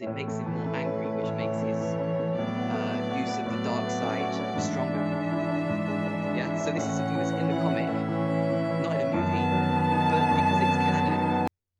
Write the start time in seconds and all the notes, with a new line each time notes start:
0.06 A2 E3 A3
0.28 A3
0.45 E3 B4
0.66 A3
0.85 C#4
1.05 A3
1.23 A2 E3 A3 C#5
1.42 E3
1.62 A3
1.81 E3
2.00 C#4
2.19 A3
2.36 A2 F#3 B3 D5
2.56 B3
2.74 A3
2.93 B3
3.11 F#4
3.28 B3
3.46 A2 F#3 B3 D5
3.66 A3
3.84 B3
4.01 A3 C#4
4.21 F#4
4.39 B3
4.57 G#2 E3 D4 E5
4.76 D4
4.94 G#3
5.13 D4
5.32 E4
5.50 D4
5.69 G#2
5.88 G#3
6.07 D4
6.24 G#3
6.43 E4
6.60 D4
6.77 A2 E3 C#4 F#5
6.96 C#4
7.15 E3
7.33 C#4
7.50 E4 F#5
7.70 C#4
7.87 A2 E3 C#4 E5
8.09 E3
8.29 C#4
8.50 E3
8.71 E4
8.94 C#4
9.12 F#2 D#3 B3 A5
9.33 B3
9.52 F#3
9.72 B3
9.91 D#4
10.12 B3
10.31 F#2
10.51 F#3
10.69 B3
10.88 F#3
11.07 D#4
11.26 B3